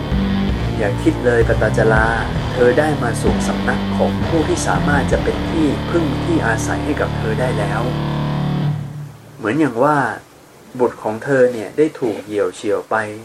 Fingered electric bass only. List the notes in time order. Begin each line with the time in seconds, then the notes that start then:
0.11 G1
0.49 A#1
1.42 C2
1.97 E1
2.34 D1
3.27 G1
4.20 D1
4.74 F1
5.13 D1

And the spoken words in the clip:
อย่าคิดเลยปตาจาราเธอได้มาสู่สำนักของผู้ที่สามารถจะเป็นที่พึ่งที่อาศัยให้กับเธอได้แล้วเหมือนอย่างว่าบุตรของเธอเนี่ยได้ถูกเหี่ยวเฉียวไป